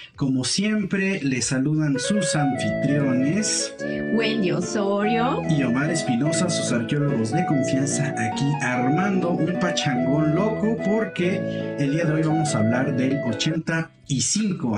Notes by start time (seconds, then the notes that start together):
1.94 B4
2.04 C#5
2.14 C#5
2.36 F#5
2.52 A1 E5
2.87 D5
2.96 A3 C#4 E4 C#5
3.19 E5
3.37 A3 C#4 E4 B4
3.59 C#5
3.79 D2 D5
4.21 A3 D4 F4
4.61 A3 D4 F4
5.02 E2 F#5
5.26 G#5
5.44 G#3 B3 E4 E5
5.67 D5
5.85 G#3 B3 E4 E5
6.05 F#5
6.25 A1 E5
6.47 E5
6.67 A3 C#4 E4 B4
6.89 B4
6.99 C#5
7.07 G1 A3 C#4 E4 C#5
7.29 A1 F#5
7.44 A#1 F#5
7.51 E5
7.80 D5
7.90 A#3 C#4 F#4 E5
8.12 F#5
8.32 A#3 C#4 F#4 A#5
8.54 G#5
8.71 B1 F#5
9.13 B3 D4 F#4
9.37 C#5
9.47 D5
9.54 B3 D4 F#4 D5
9.79 F#5
9.96 E2 E5
10.36 B3 E4 G#4
10.62 D5
10.78 B3 E4 G#4 E5
11.03 B4
11.19 A1
11.23 C#5
11.59 C#4 E4 A4
11.86 B4
11.94 C#5
12.00 F#1 C#4 E4 A4
12.05 C#5
12.23 G#1
12.28 F#5
12.42 A1
12.48 E5
12.80 D5
12.84 C#4 E4 A4 C#5
13.11 E5
13.25 C#4 E4 A4 C5
13.33 B4
13.50 C#5